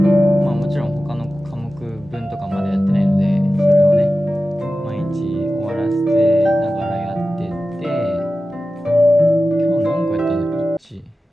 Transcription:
harp
Already playing: D2 F3 C4
0.01 D4 F4 A4 D5
2.14 F5
2.51 G2 E5
2.87 D3
3.23 A#3
3.58 D4 D5
3.92 F4
4.27 A#3
4.60 C3 C5
4.98 E3
5.34 D4
5.68 E4 A#4
6.07 D4 D5
6.45 A#3 G5
6.81 A#2 F5
7.15 F3
7.51 C4
7.84 D4 E5
8.18 G4
8.52 C4
8.85 A#2 D5
9.19 E3
9.51 D4
9.84 E4 C5
10.18 G4 E5
10.52 D4

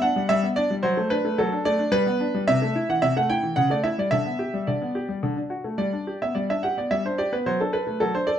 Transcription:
grand piano
0.02 D4 F#5
0.16 G3
0.29 G3 E5
0.43 B3
0.56 D4 D5
0.71 G3
0.83 F#3 C5
0.97 A3
1.10 D4 B4
1.25 A3
1.38 F#3 A4
1.52 D4
1.65 A3 D5
1.79 D4
1.92 G3 B4
2.06 B3
2.20 D4
2.35 G3
2.48 C3 E5
2.62 A3
2.75 E4
2.89 E3 F#5
3.02 C3 E5
3.17 A3 F#5
3.30 E4 G5
3.43 E3
3.56 C#3 F#5
3.70 A3 D5
3.84 E4 E5
3.98 G3 D5
4.11 D3 E5
4.26 B3
4.39 G4
4.54 G3
4.67 D3 D5
4.82 B3
4.95 G4
5.09 G3
5.23 D3
5.37 D4
5.50 F#4
5.64 A3
5.78 G3 D5
5.93 D4
6.07 G4
6.22 B3 E5
6.35 G3 D5
6.49 D4 E5
6.63 G4 F#5
6.77 B3 D5
6.91 G3 E5
7.05 D4 C5
7.18 G4 D5
7.32 B3 B4
7.46 F#3 C5
7.60 D4 A4
7.73 A4 B4
7.87 A3
8.00 F#3 A4
8.14 D4 C5
8.27 A4 D5

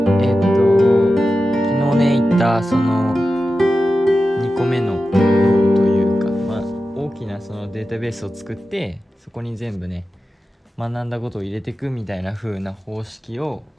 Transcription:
steel-string acoustic guitar
Already playing: A#3 D4
0.06 G2
0.42 G3
0.79 A#3
1.17 D4
1.53 A#4
1.92 A#3
2.31 F3
2.71 C4
3.15 F4
3.60 G4
4.07 G4
4.57 F4
5.12 G2 G3 A#3
5.19 D4 A#4

